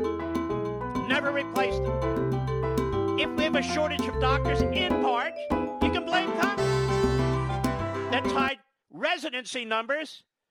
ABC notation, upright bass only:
X:1
M:4/4
L:1/8
Q:1/4=198
K:Am
V:1 name="Upright bass" clef=bass
E,,3 B,,,3 A,,,2- | A,,,3 C,,3 C,,2- | C,,3 G,,2 G,, F,,2- | F,,3 C,,3 E,,2 |
E,, z3 E,, z E,, z | z3 C,,3 C,,2- | C,,3 G,,3 F,,2 |]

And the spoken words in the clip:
Never replaced them. If we have a shortage of doctors, in part, you can blame Congress that tied residency numbers